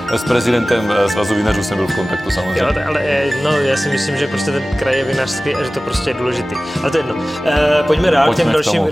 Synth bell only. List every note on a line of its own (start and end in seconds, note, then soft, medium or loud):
0.00 0.11 D#6 medium
0.08 0.70 F6 loud
0.68 1.06 G6 loud
1.10 1.89 A6 loud
1.90 2.31 A6 loud
2.30 3.34 A#6 loud
3.31 3.54 A6 loud
3.56 3.64 A#6 medium
3.65 3.74 A6 medium
3.73 3.82 G6 medium
3.83 3.92 A6 loud
3.92 4.96 A#6 loud
4.93 5.55 A6 loud
5.54 6.58 D#6 medium
6.55 7.60 D6 medium
7.57 8.54 C6 medium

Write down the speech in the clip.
S prezidentem eh, Svazu vinařů jsem byl v kontaktu samozřejmě. Jo, ale eh, no, já si myslím, že prostě ten kraj je vinařský a že to prostě je důležitý. Ale to je jedno. E, pojďme dál Pojďme k těm k dalším, tomu, no.